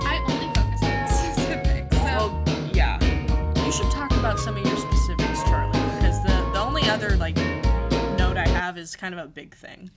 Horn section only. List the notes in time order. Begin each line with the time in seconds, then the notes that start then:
0.83 F#3 C#4 A#4
3.01 F#3 D#4 A#4
5.19 G#3 D#4 C5
7.36 F3 C#4 A#4